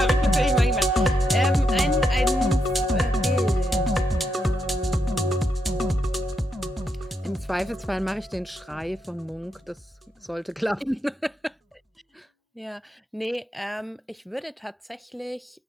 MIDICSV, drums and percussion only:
0, 0, Header, 1, 2, 480
1, 0, Start_track
1, 0, Tempo, 483871
1, 573, Time_signature, 4, 2, 24, 8
1, 14508, End_track
2, 0, Start_track
2, 0, Title_t, "Drums"
2, 90, Note_on_c, 9, 70, 53
2, 93, Note_on_c, 9, 36, 111
2, 93, Note_on_c, 9, 37, 99
2, 189, Note_off_c, 9, 70, 0
2, 192, Note_off_c, 9, 36, 0
2, 192, Note_off_c, 9, 37, 0
2, 232, Note_on_c, 9, 47, 81
2, 232, Note_on_c, 9, 48, 75
2, 233, Note_on_c, 9, 70, 29
2, 327, Note_off_c, 9, 70, 0
2, 327, Note_on_c, 9, 70, 89
2, 331, Note_off_c, 9, 47, 0
2, 331, Note_off_c, 9, 48, 0
2, 333, Note_on_c, 9, 42, 97
2, 426, Note_off_c, 9, 70, 0
2, 432, Note_off_c, 9, 42, 0
2, 474, Note_on_c, 9, 70, 41
2, 571, Note_off_c, 9, 70, 0
2, 571, Note_on_c, 9, 70, 48
2, 573, Note_on_c, 9, 36, 127
2, 671, Note_off_c, 9, 70, 0
2, 672, Note_off_c, 9, 36, 0
2, 718, Note_on_c, 9, 70, 30
2, 813, Note_on_c, 9, 42, 95
2, 815, Note_off_c, 9, 70, 0
2, 815, Note_on_c, 9, 70, 96
2, 912, Note_off_c, 9, 42, 0
2, 914, Note_off_c, 9, 70, 0
2, 952, Note_on_c, 9, 70, 44
2, 953, Note_on_c, 9, 48, 81
2, 1051, Note_off_c, 9, 70, 0
2, 1052, Note_off_c, 9, 48, 0
2, 1053, Note_on_c, 9, 36, 110
2, 1053, Note_on_c, 9, 37, 90
2, 1054, Note_on_c, 9, 70, 60
2, 1152, Note_off_c, 9, 37, 0
2, 1153, Note_off_c, 9, 36, 0
2, 1154, Note_off_c, 9, 70, 0
2, 1193, Note_on_c, 9, 70, 27
2, 1291, Note_off_c, 9, 70, 0
2, 1291, Note_on_c, 9, 70, 92
2, 1293, Note_on_c, 9, 42, 98
2, 1390, Note_off_c, 9, 70, 0
2, 1392, Note_off_c, 9, 42, 0
2, 1428, Note_on_c, 9, 70, 41
2, 1527, Note_off_c, 9, 70, 0
2, 1533, Note_on_c, 9, 36, 127
2, 1536, Note_on_c, 9, 70, 55
2, 1633, Note_off_c, 9, 36, 0
2, 1635, Note_off_c, 9, 70, 0
2, 1673, Note_on_c, 9, 48, 80
2, 1674, Note_on_c, 9, 70, 27
2, 1772, Note_off_c, 9, 48, 0
2, 1773, Note_off_c, 9, 70, 0
2, 1773, Note_on_c, 9, 42, 95
2, 1773, Note_on_c, 9, 47, 81
2, 1786, Note_on_c, 9, 70, 94
2, 1872, Note_off_c, 9, 42, 0
2, 1872, Note_off_c, 9, 47, 0
2, 1885, Note_off_c, 9, 70, 0
2, 1908, Note_on_c, 9, 70, 37
2, 2007, Note_off_c, 9, 70, 0
2, 2013, Note_on_c, 9, 36, 110
2, 2013, Note_on_c, 9, 37, 94
2, 2016, Note_on_c, 9, 70, 55
2, 2112, Note_off_c, 9, 37, 0
2, 2113, Note_off_c, 9, 36, 0
2, 2115, Note_off_c, 9, 70, 0
2, 2155, Note_on_c, 9, 70, 26
2, 2253, Note_on_c, 9, 42, 96
2, 2254, Note_off_c, 9, 70, 0
2, 2256, Note_on_c, 9, 70, 101
2, 2352, Note_off_c, 9, 42, 0
2, 2355, Note_off_c, 9, 70, 0
2, 2393, Note_on_c, 9, 48, 82
2, 2397, Note_on_c, 9, 70, 39
2, 2492, Note_off_c, 9, 48, 0
2, 2493, Note_off_c, 9, 70, 0
2, 2493, Note_on_c, 9, 36, 119
2, 2493, Note_on_c, 9, 70, 51
2, 2592, Note_off_c, 9, 70, 0
2, 2593, Note_off_c, 9, 36, 0
2, 2635, Note_on_c, 9, 70, 30
2, 2732, Note_off_c, 9, 70, 0
2, 2732, Note_on_c, 9, 70, 90
2, 2733, Note_on_c, 9, 42, 96
2, 2831, Note_off_c, 9, 70, 0
2, 2832, Note_off_c, 9, 42, 0
2, 2861, Note_on_c, 9, 70, 41
2, 2873, Note_on_c, 9, 47, 86
2, 2960, Note_off_c, 9, 70, 0
2, 2970, Note_on_c, 9, 70, 53
2, 2972, Note_off_c, 9, 47, 0
2, 2974, Note_on_c, 9, 36, 105
2, 2974, Note_on_c, 9, 37, 91
2, 3070, Note_off_c, 9, 70, 0
2, 3073, Note_off_c, 9, 36, 0
2, 3073, Note_off_c, 9, 37, 0
2, 3112, Note_on_c, 9, 48, 75
2, 3117, Note_on_c, 9, 70, 28
2, 3210, Note_off_c, 9, 70, 0
2, 3210, Note_on_c, 9, 70, 99
2, 3212, Note_off_c, 9, 48, 0
2, 3213, Note_on_c, 9, 42, 90
2, 3310, Note_off_c, 9, 70, 0
2, 3313, Note_off_c, 9, 42, 0
2, 3351, Note_on_c, 9, 70, 43
2, 3450, Note_off_c, 9, 70, 0
2, 3454, Note_on_c, 9, 36, 120
2, 3457, Note_on_c, 9, 70, 51
2, 3553, Note_off_c, 9, 36, 0
2, 3556, Note_off_c, 9, 70, 0
2, 3593, Note_on_c, 9, 70, 25
2, 3692, Note_off_c, 9, 70, 0
2, 3694, Note_on_c, 9, 42, 90
2, 3694, Note_on_c, 9, 47, 80
2, 3700, Note_on_c, 9, 70, 86
2, 3793, Note_off_c, 9, 42, 0
2, 3793, Note_off_c, 9, 47, 0
2, 3799, Note_off_c, 9, 70, 0
2, 3833, Note_on_c, 9, 48, 80
2, 3844, Note_on_c, 9, 70, 36
2, 3927, Note_off_c, 9, 70, 0
2, 3927, Note_on_c, 9, 70, 49
2, 3932, Note_off_c, 9, 48, 0
2, 3933, Note_on_c, 9, 37, 88
2, 3934, Note_on_c, 9, 36, 110
2, 4027, Note_off_c, 9, 70, 0
2, 4033, Note_off_c, 9, 36, 0
2, 4033, Note_off_c, 9, 37, 0
2, 4070, Note_on_c, 9, 70, 26
2, 4073, Note_on_c, 9, 47, 73
2, 4169, Note_off_c, 9, 70, 0
2, 4172, Note_off_c, 9, 47, 0
2, 4174, Note_on_c, 9, 42, 91
2, 4177, Note_on_c, 9, 70, 97
2, 4273, Note_off_c, 9, 42, 0
2, 4276, Note_off_c, 9, 70, 0
2, 4302, Note_on_c, 9, 70, 42
2, 4401, Note_off_c, 9, 70, 0
2, 4413, Note_on_c, 9, 70, 47
2, 4414, Note_on_c, 9, 36, 114
2, 4512, Note_off_c, 9, 70, 0
2, 4513, Note_off_c, 9, 36, 0
2, 4558, Note_on_c, 9, 70, 25
2, 4653, Note_on_c, 9, 42, 91
2, 4657, Note_off_c, 9, 70, 0
2, 4658, Note_on_c, 9, 70, 94
2, 4753, Note_off_c, 9, 42, 0
2, 4757, Note_off_c, 9, 70, 0
2, 4797, Note_on_c, 9, 70, 41
2, 4886, Note_off_c, 9, 70, 0
2, 4886, Note_on_c, 9, 70, 51
2, 4894, Note_on_c, 9, 36, 103
2, 4985, Note_off_c, 9, 70, 0
2, 4993, Note_off_c, 9, 36, 0
2, 5033, Note_on_c, 9, 48, 74
2, 5035, Note_on_c, 9, 70, 25
2, 5132, Note_off_c, 9, 48, 0
2, 5133, Note_on_c, 9, 42, 92
2, 5134, Note_off_c, 9, 70, 0
2, 5135, Note_on_c, 9, 70, 93
2, 5232, Note_off_c, 9, 42, 0
2, 5234, Note_off_c, 9, 70, 0
2, 5271, Note_on_c, 9, 70, 42
2, 5370, Note_off_c, 9, 70, 0
2, 5370, Note_on_c, 9, 70, 53
2, 5373, Note_on_c, 9, 36, 122
2, 5469, Note_off_c, 9, 70, 0
2, 5473, Note_off_c, 9, 36, 0
2, 5509, Note_on_c, 9, 70, 24
2, 5608, Note_off_c, 9, 70, 0
2, 5611, Note_on_c, 9, 70, 89
2, 5614, Note_on_c, 9, 42, 88
2, 5614, Note_on_c, 9, 47, 78
2, 5710, Note_off_c, 9, 70, 0
2, 5713, Note_off_c, 9, 42, 0
2, 5713, Note_off_c, 9, 47, 0
2, 5753, Note_on_c, 9, 48, 78
2, 5754, Note_on_c, 9, 70, 38
2, 5852, Note_off_c, 9, 48, 0
2, 5853, Note_off_c, 9, 70, 0
2, 5853, Note_on_c, 9, 36, 103
2, 5854, Note_on_c, 9, 70, 49
2, 5953, Note_off_c, 9, 36, 0
2, 5953, Note_off_c, 9, 70, 0
2, 5989, Note_on_c, 9, 70, 26
2, 6088, Note_off_c, 9, 70, 0
2, 6093, Note_on_c, 9, 42, 90
2, 6094, Note_on_c, 9, 70, 89
2, 6193, Note_off_c, 9, 42, 0
2, 6193, Note_off_c, 9, 70, 0
2, 6236, Note_on_c, 9, 70, 39
2, 6333, Note_on_c, 9, 36, 103
2, 6335, Note_off_c, 9, 70, 0
2, 6335, Note_on_c, 9, 70, 49
2, 6433, Note_off_c, 9, 36, 0
2, 6434, Note_off_c, 9, 70, 0
2, 6473, Note_on_c, 9, 48, 77
2, 6475, Note_on_c, 9, 70, 24
2, 6572, Note_off_c, 9, 48, 0
2, 6573, Note_off_c, 9, 70, 0
2, 6573, Note_on_c, 9, 42, 86
2, 6573, Note_on_c, 9, 70, 77
2, 6672, Note_off_c, 9, 42, 0
2, 6672, Note_off_c, 9, 70, 0
2, 6713, Note_on_c, 9, 47, 84
2, 6716, Note_on_c, 9, 70, 39
2, 6812, Note_off_c, 9, 47, 0
2, 6813, Note_on_c, 9, 36, 98
2, 6816, Note_off_c, 9, 70, 0
2, 6818, Note_on_c, 9, 70, 55
2, 6913, Note_off_c, 9, 36, 0
2, 6918, Note_off_c, 9, 70, 0
2, 6961, Note_on_c, 9, 70, 25
2, 7053, Note_on_c, 9, 42, 88
2, 7059, Note_off_c, 9, 70, 0
2, 7059, Note_on_c, 9, 70, 94
2, 7153, Note_off_c, 9, 42, 0
2, 7158, Note_off_c, 9, 70, 0
2, 7193, Note_on_c, 9, 48, 75
2, 7195, Note_on_c, 9, 70, 37
2, 7290, Note_off_c, 9, 70, 0
2, 7290, Note_on_c, 9, 70, 49
2, 7292, Note_off_c, 9, 48, 0
2, 7293, Note_on_c, 9, 36, 117
2, 7389, Note_off_c, 9, 70, 0
2, 7393, Note_off_c, 9, 36, 0
2, 7427, Note_on_c, 9, 70, 25
2, 7526, Note_off_c, 9, 70, 0
2, 7534, Note_on_c, 9, 42, 84
2, 7534, Note_on_c, 9, 47, 79
2, 7537, Note_on_c, 9, 70, 88
2, 7633, Note_off_c, 9, 42, 0
2, 7633, Note_off_c, 9, 47, 0
2, 7636, Note_off_c, 9, 70, 0
2, 7673, Note_on_c, 9, 70, 35
2, 7772, Note_off_c, 9, 70, 0
2, 7773, Note_on_c, 9, 36, 100
2, 7774, Note_on_c, 9, 70, 51
2, 7873, Note_off_c, 9, 36, 0
2, 7873, Note_off_c, 9, 70, 0
2, 7913, Note_on_c, 9, 47, 70
2, 7913, Note_on_c, 9, 48, 73
2, 7919, Note_on_c, 9, 70, 25
2, 8012, Note_off_c, 9, 47, 0
2, 8012, Note_off_c, 9, 48, 0
2, 8013, Note_off_c, 9, 70, 0
2, 8013, Note_on_c, 9, 42, 88
2, 8013, Note_on_c, 9, 70, 90
2, 8112, Note_off_c, 9, 70, 0
2, 8113, Note_off_c, 9, 42, 0
2, 8153, Note_on_c, 9, 70, 39
2, 8252, Note_off_c, 9, 70, 0
2, 8253, Note_on_c, 9, 36, 112
2, 8260, Note_on_c, 9, 70, 48
2, 8353, Note_off_c, 9, 36, 0
2, 8359, Note_off_c, 9, 70, 0
2, 8399, Note_on_c, 9, 70, 25
2, 8493, Note_off_c, 9, 70, 0
2, 8493, Note_on_c, 9, 42, 85
2, 8493, Note_on_c, 9, 70, 90
2, 8592, Note_off_c, 9, 70, 0
2, 8593, Note_off_c, 9, 42, 0
2, 8627, Note_on_c, 9, 70, 34
2, 8632, Note_on_c, 9, 48, 69
2, 8726, Note_off_c, 9, 70, 0
2, 8731, Note_on_c, 9, 70, 51
2, 8732, Note_off_c, 9, 48, 0
2, 8733, Note_on_c, 9, 36, 95
2, 8831, Note_off_c, 9, 70, 0
2, 8833, Note_off_c, 9, 36, 0
2, 8880, Note_on_c, 9, 70, 22
2, 8973, Note_on_c, 9, 42, 86
2, 8979, Note_off_c, 9, 70, 0
2, 8979, Note_on_c, 9, 70, 90
2, 9072, Note_off_c, 9, 42, 0
2, 9078, Note_off_c, 9, 70, 0
2, 9118, Note_on_c, 9, 70, 35
2, 9205, Note_off_c, 9, 70, 0
2, 9205, Note_on_c, 9, 70, 46
2, 9213, Note_on_c, 9, 36, 105
2, 9304, Note_off_c, 9, 70, 0
2, 9313, Note_off_c, 9, 36, 0
2, 9353, Note_on_c, 9, 48, 72
2, 9360, Note_on_c, 9, 70, 23
2, 9452, Note_off_c, 9, 48, 0
2, 9453, Note_on_c, 9, 42, 79
2, 9454, Note_on_c, 9, 47, 74
2, 9459, Note_off_c, 9, 70, 0
2, 9459, Note_on_c, 9, 70, 82
2, 9552, Note_off_c, 9, 42, 0
2, 9553, Note_off_c, 9, 47, 0
2, 9558, Note_off_c, 9, 70, 0
2, 9593, Note_on_c, 9, 70, 35
2, 9692, Note_off_c, 9, 70, 0
2, 9693, Note_on_c, 9, 36, 96
2, 9694, Note_on_c, 9, 70, 51
2, 9793, Note_off_c, 9, 36, 0
2, 9793, Note_off_c, 9, 70, 0
2, 9835, Note_on_c, 9, 70, 21
2, 9931, Note_off_c, 9, 70, 0
2, 9931, Note_on_c, 9, 70, 80
2, 9933, Note_on_c, 9, 42, 84
2, 10031, Note_off_c, 9, 70, 0
2, 10032, Note_off_c, 9, 42, 0
2, 10071, Note_on_c, 9, 70, 39
2, 10072, Note_on_c, 9, 48, 69
2, 10170, Note_off_c, 9, 70, 0
2, 10172, Note_off_c, 9, 48, 0
2, 10173, Note_on_c, 9, 36, 110
2, 10179, Note_on_c, 9, 70, 44
2, 10273, Note_off_c, 9, 36, 0
2, 10278, Note_off_c, 9, 70, 0
2, 10314, Note_on_c, 9, 70, 25
2, 10408, Note_off_c, 9, 70, 0
2, 10408, Note_on_c, 9, 70, 83
2, 10413, Note_on_c, 9, 42, 81
2, 10507, Note_off_c, 9, 70, 0
2, 10512, Note_off_c, 9, 42, 0
2, 10552, Note_on_c, 9, 47, 88
2, 10556, Note_on_c, 9, 70, 37
2, 10644, Note_off_c, 9, 70, 0
2, 10644, Note_on_c, 9, 70, 50
2, 10652, Note_off_c, 9, 47, 0
2, 10654, Note_on_c, 9, 36, 93
2, 10743, Note_off_c, 9, 70, 0
2, 10753, Note_off_c, 9, 36, 0
2, 10791, Note_on_c, 9, 70, 23
2, 10793, Note_on_c, 9, 48, 72
2, 10890, Note_off_c, 9, 70, 0
2, 10892, Note_off_c, 9, 48, 0
2, 10893, Note_on_c, 9, 42, 83
2, 10893, Note_on_c, 9, 70, 91
2, 10992, Note_off_c, 9, 70, 0
2, 10993, Note_off_c, 9, 42, 0
2, 11029, Note_on_c, 9, 70, 39
2, 11128, Note_off_c, 9, 70, 0
2, 11129, Note_on_c, 9, 70, 47
2, 11134, Note_on_c, 9, 36, 109
2, 11228, Note_off_c, 9, 70, 0
2, 11233, Note_off_c, 9, 36, 0
2, 11274, Note_on_c, 9, 70, 25
2, 11367, Note_off_c, 9, 70, 0
2, 11367, Note_on_c, 9, 70, 85
2, 11374, Note_on_c, 9, 42, 81
2, 11374, Note_on_c, 9, 47, 75
2, 11467, Note_off_c, 9, 70, 0
2, 11473, Note_off_c, 9, 42, 0
2, 11473, Note_off_c, 9, 47, 0
2, 11513, Note_on_c, 9, 48, 70
2, 11515, Note_on_c, 9, 70, 37
2, 11612, Note_off_c, 9, 48, 0
2, 11614, Note_on_c, 9, 36, 98
2, 11615, Note_off_c, 9, 70, 0
2, 11618, Note_on_c, 9, 70, 45
2, 11713, Note_off_c, 9, 36, 0
2, 11718, Note_off_c, 9, 70, 0
2, 11750, Note_on_c, 9, 70, 23
2, 11753, Note_on_c, 9, 47, 77
2, 11849, Note_off_c, 9, 70, 0
2, 11852, Note_off_c, 9, 47, 0
2, 11854, Note_on_c, 9, 42, 86
2, 11859, Note_on_c, 9, 70, 89
2, 11953, Note_off_c, 9, 42, 0
2, 11958, Note_off_c, 9, 70, 0
2, 11989, Note_on_c, 9, 70, 38
2, 12089, Note_off_c, 9, 70, 0
2, 14508, End_track
0, 0, End_of_file